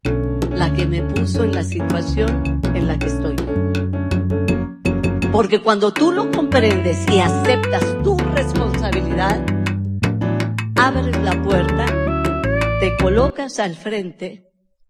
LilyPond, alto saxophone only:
\new Staff \with { instrumentName = "Alto saxophone" } { \time 4/4 \key fis \phrygian \tempo 4 = 162 r1 | r1 | r1 | r1 |
\key d \major r4. e'4. fis'4 | a'8 b'4 r2 r8 | r1 | r2. a'4 |
cis''8 e''4 d''4. cis''4 | }